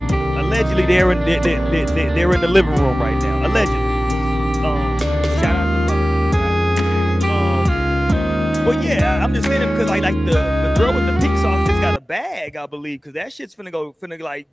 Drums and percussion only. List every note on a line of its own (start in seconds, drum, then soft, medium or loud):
0.09 kick loud
0.09 closed hi-hat medium
0.54 closed hi-hat soft
0.99 kick medium
0.99 closed hi-hat soft
1.43 cross-stick loud
1.43 closed hi-hat medium
1.87 closed hi-hat soft
2.32 kick medium
2.32 closed hi-hat soft
2.77 kick loud
2.77 closed hi-hat soft
3.21 closed hi-hat soft
3.66 closed hi-hat soft
4.10 closed hi-hat medium
4.54 closed hi-hat soft
4.99 snare medium
4.99 closed hi-hat soft
5.24 snare medium
5.43 kick loud
5.43 closed hi-hat medium
5.88 closed hi-hat soft
6.32 kick medium
6.32 closed hi-hat soft
6.76 clap loud
6.76 closed hi-hat medium
7.21 closed hi-hat medium
7.65 kick medium
7.65 closed hi-hat medium
8.10 kick loud
8.10 closed hi-hat medium
8.54 closed hi-hat medium
8.99 kick medium
8.99 closed hi-hat medium
9.43 clap loud
9.43 closed hi-hat medium
9.88 closed hi-hat medium
10.32 kick loud
10.32 closed hi-hat medium
10.76 kick loud
10.76 closed hi-hat medium
11.21 closed hi-hat medium
11.66 kick medium
11.66 closed hi-hat medium